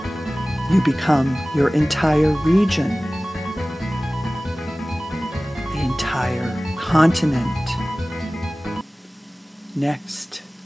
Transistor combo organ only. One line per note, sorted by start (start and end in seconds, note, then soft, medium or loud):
0.04 1.79 E4 medium
0.04 2.67 G#4 medium
0.04 1.79 B4 medium
1.81 2.68 F4 medium
1.81 3.56 C#5 medium
2.71 3.57 F#4 medium
2.71 3.57 A4 medium
3.56 5.32 E4 medium
3.56 6.19 G#4 medium
3.56 5.32 B4 medium
5.36 6.22 F4 medium
5.36 7.10 C#5 medium
6.22 7.09 F#4 medium
6.22 7.09 A4 medium
7.12 8.81 E4 medium
7.12 8.81 G#4 medium
7.12 8.81 B4 medium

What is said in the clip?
You become your entire region, the entire continent. Next,